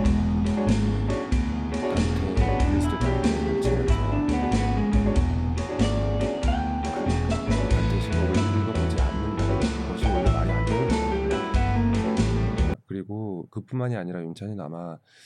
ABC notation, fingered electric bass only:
X:1
M:4/4
L:1/8
Q:"Swing" 1/4=94
K:Emix
V:1 name="Fingered electric bass" clef=bass
E,,,2 G,,,2 D,,2 E,,, G,,, | E,,, B,,, D,, B,,, G,,, D,, G,,, G,,, | E,,,2 G,,,2 D,,2 E,,, G,,, | A,,, E,, =G,, E,, C,, =G,,, C,, C,, |
A,,,2 C,,2 =G,,,2 A,,, ^D,, |]